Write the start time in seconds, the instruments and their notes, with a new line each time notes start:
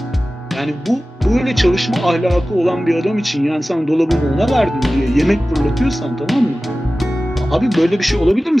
Already playing: upright piano B2 E3 A3 C#4
0.14 kick, closed hi-hat
0.51 finger snap, snare, closed hi-hat
0.86 closed hi-hat
1.20 upright piano B2 E3 A3, kick, closed hi-hat
1.26 upright piano C#4
1.56 upright piano B2 E3 A3, kick, closed hi-hat
1.61 upright piano B3
1.92 upright piano B2 E3 A3, closed hi-hat
1.96 upright piano E4, finger snap, snare
2.30 kick, snare, closed hi-hat
2.65 upright piano B2 E3 A3
2.70 upright piano C#4
4.09 fingered electric bass D2, upright piano B2 E3 A3, closed hi-hat
4.14 upright piano D4
4.48 nylon-string guitar A4, closed hi-hat
4.81 fingered electric bass A#1, upright piano C3 F3 A#3, nylon-string guitar G4, finger snap, snare, closed hi-hat
4.87 upright piano D4
5.06 nylon-string guitar F4
5.20 nylon-string guitar E4, snare, closed hi-hat
5.40 fingered electric bass A#1
5.54 fingered electric bass A1, upright piano B2 E3 A3, closed hi-hat
5.59 upright piano C#4
5.77 closed hi-hat
5.93 closed hi-hat
6.29 finger snap, snare, closed hi-hat
6.62 upright piano B2 E3 A3, closed hi-hat
6.67 upright piano C#4
6.85 fingered electric bass A#1
6.99 fingered electric bass B1, upright piano B2 E3 A3, nylon-string guitar F#4, closed hi-hat
7.04 upright piano C#4
7.36 fingered electric bass C#2, closed hi-hat
7.72 finger snap, snare, closed hi-hat
8.08 fingered electric bass A1, nylon-string guitar G#4, closed hi-hat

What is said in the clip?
Yani bu böyle çalışma ahlakı olan bir adam için yani sen dolabımı ona verdin diye yemek fırlatıyorsan tamam mı? Abi böyle bir şey olabilir mi?